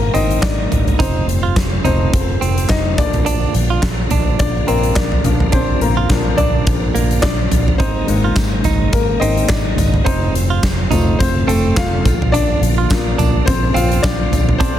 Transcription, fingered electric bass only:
0.14 G#1
0.43 G#1
0.71 G#1
1.00 F1
1.27 F1
1.57 F1
1.84 F1
2.14 F1
2.42 F1
2.69 F1
2.98 A#1
3.55 A#1
3.83 A#1
4.12 A#1
4.40 A#1
4.69 A#1
4.96 A#1
5.25 A#1
5.53 A#1
5.81 A#1
6.10 A#1
6.38 A#1
6.67 A#1
6.95 A#1
7.23 A#1
7.51 A#1
7.80 G#1
8.08 G#1
8.36 G#1
8.64 G#1
8.93 G#1
9.21 G#1
9.50 G#1
9.77 G#1
10.07 F1
10.34 F1
10.90 F1
11.20 F1
11.47 F1
11.77 F1
12.06 A#1
12.61 A#1
12.91 A#1
13.18 A#1
13.47 A#1
13.75 A#1
14.04 A#1
14.32 A#1
14.61 A#1

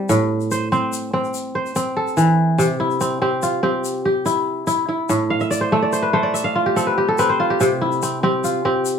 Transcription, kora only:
Already playing: G3 C4 E4
0.09 A2
0.51 C5
0.72 C4 C5
1.13 C4
1.55 C5
1.76 C4
1.97 A4
2.17 E3
2.58 C3
2.80 E4
3.01 C4
3.22 C4 G4
3.43 F4
3.63 C4 G4
4.05 G4
4.26 E4
4.67 E4
4.89 E4
5.09 A2
5.30 F5
5.41 E5
5.51 D5
5.61 C5
5.72 A3 E5
5.82 D5
5.93 C5
6.02 B4
6.13 A3 C5
6.23 D5
6.34 E5
6.44 F5
6.56 F4
6.66 G4
6.76 C4 A4
6.87 B4
6.98 G4
7.08 A4
7.19 C4 B4
7.30 C5
7.40 F4
7.50 G4
7.61 C3
7.81 E4
8.03 C4
8.23 C4 G4
8.44 F4
8.65 C4 G4

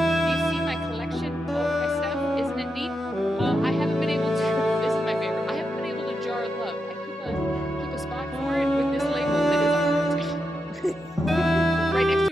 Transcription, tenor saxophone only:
Already playing: E4
1.48 D4
2.14 C#4
2.48 B3
3.13 G3
3.45 A3
8.32 C#4
8.99 D4
11.27 E4
11.93 G4

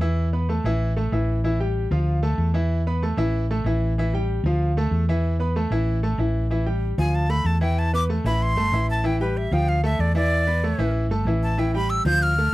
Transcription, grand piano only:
0.01 E3 E4 E5
0.33 B3 B4 B5
0.49 A3 A4 A5
0.65 E3 E4 E5
0.96 A3 A4 A5
1.12 E3 E4 E5
1.44 E3 E4 E5
1.60 G3 G4 G5
1.91 F3 F4 F5
2.23 A3 A4 A5
2.54 E3 E4 E5
2.87 B3 B4 B5
3.02 A3 A4 A5
3.17 E3 E4 E5
3.51 A3 A4 A5
3.66 E3 E4 E5
3.98 E3 E4 E5
4.14 G3 G4 G5
4.46 F3 F4 F5
4.77 A3 A4 A5
5.09 E3 E4 E5
5.39 B3 B4 B5
5.56 A3 A4 A5
5.71 E3 E4 E5
6.03 A3 A4 A5
6.19 E3 E4 E5
6.51 E3 E4 E5
6.66 G3 G4 G5
6.98 F3 F4 F5
7.29 A3 A4 A5
7.61 E3 E4 E5
7.93 B3 B4 B5
8.09 A3 A4 A5
8.25 E3 E4 E5
8.57 A3 A4 A5
8.73 E3 E4 E5
9.04 E3 E4 E5
9.21 G3 G4 G5
9.52 F3 F4 F5
9.84 A3 A4 A5
10.15 E3 E4 E5
10.47 B3 B4 B5
10.63 A3 A4 A5
10.79 E3 E4 E5
11.11 A3 A4 A5
11.27 E3 E4 E5
11.58 E3 E4 E5
11.74 G3 G4 G5
12.06 F3 F4 F5
12.38 A3 A4 A5

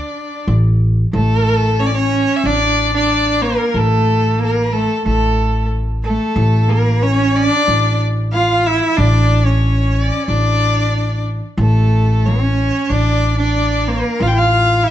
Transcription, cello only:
Already playing: D4
1.13 A3
1.80 C#4
1.94 C#4
2.46 D4
2.94 D4
3.42 A#3
3.68 A#3
3.74 A3
4.40 A#3
4.74 A3
5.04 A3
6.04 A3
6.69 A#3
7.02 C#4
7.36 C#4
7.47 D4
8.33 F4
8.67 E4
8.97 D4
9.47 C#4
10.29 D4
11.59 A3
12.26 C#4
12.90 D4
13.38 D4
13.88 A#3
14.22 F4
14.34 F4
14.84 E4

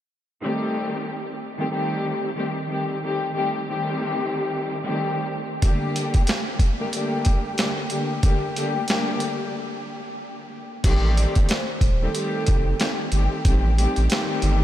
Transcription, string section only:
0.41 D#3 G3 A3 C4 G4
1.58 D#3 G3 A3 C4 G4
1.69 D#3 G3 A3 C4 G4
2.35 D#3 G3 A3 C4 G4
2.68 D#3 G3 A3 C4 G4
3.02 D#3 G3 A3 C4 G4
3.33 D#3 G3 A3 C4 G4
3.68 D#3 G3 A3 C4 G4
4.83 D#3 G3 A3 C4 G4
5.63 D3 G3 A3 A#3 G4
6.79 D3 G3 A3 A#3 G4
6.93 D3 G3 A3 A#3 G4
7.59 D3 G3 A3 A#3 G4
7.89 D3 G3 A3 A#3 G4
8.22 D3 G3 A3 A#3 G4
8.55 D3 G3 A3 A#3 G4
8.88 D3 G3 A3 A#3 G4
10.85 D#3 G3 A3 C4 G4
12.02 D#3 G3 A3 C4 G4
12.13 D#3 G3 A3 C4 G4
12.79 D#3 G3 A3 C4 G4
13.11 D#3 G3 A3 C4 G4
13.46 D#3 G3 A3 C4 G4
13.77 D#3 G3 A3 C4 G4
14.12 D#3 G3 A3 C4 G4

